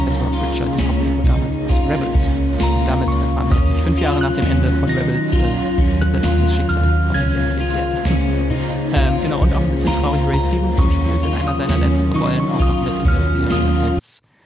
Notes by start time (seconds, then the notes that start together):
Already playing: C#2 C#3 G#3 A#3 C#4 F4 G#4 A#4 A#5
0.33 F4, closed hi-hat
0.78 C#2 C#4, snare, closed hi-hat, tambourine
1.24 C#3 D#4, kick, closed hi-hat
1.69 G#3 C#4 F4 A#4, kick, closed hi-hat
2.14 C#2 C#4, kick, closed hi-hat
2.59 C#2 G#3 C#4 F4 A#4 A#5, snare, closed hi-hat, tambourine
3.06 C#2 C#6, closed hi-hat
3.50 D#2 D#3 F#3 C#4 F4 D#6, kick, closed hi-hat
3.55 F4 A#4
3.97 F4, closed hi-hat
4.21 F#6
4.42 D#2 C#4, snare, closed hi-hat, tambourine
4.87 D#3 D#4 A#6, closed hi-hat
5.32 F#3 C#4 F4, kick, closed hi-hat
5.37 A#4
5.78 D#2 C#4, kick, closed hi-hat
6.01 F#6
6.23 D#2 F#3 C#4 F4, snare, closed hi-hat, tambourine
6.27 A#4
6.69 D#2 F6, closed hi-hat
7.14 C#2 C#3 G#3 A#3 C#4 F4 G#4 A#4 C5 G#6, closed hi-hat
7.59 F4, closed hi-hat
8.05 C#2 C#4, snare, closed hi-hat, tambourine
8.50 C#3 D#4 F4 A#4, closed hi-hat
8.55 C#4
8.95 G#3 C#4 F4 A#4, kick, closed hi-hat
9.41 C#2 C#4, kick, closed hi-hat
9.86 C#2 G#3 C#4 F4 A#5, snare, closed hi-hat, tambourine
9.91 A#4
10.33 C#2 A#5, closed hi-hat
10.77 D#2 D#3 F#3 C#4 F4 A#4 C#6, kick, closed hi-hat
11.23 F4, closed hi-hat
11.48 D#6
11.69 D#2 C#4, snare, closed hi-hat, tambourine
12.14 D#3 D#4 F4 A#4 C#6, closed hi-hat
12.18 C#4
12.40 C#6
12.59 F#3 C#4 F4 D#6, kick, closed hi-hat
12.63 A#4
13.05 D#2 C#4 F6, kick, closed hi-hat
13.49 D#2 F#3 C#4 F4 A#4 D#6, snare, closed hi-hat, tambourine
13.96 closed hi-hat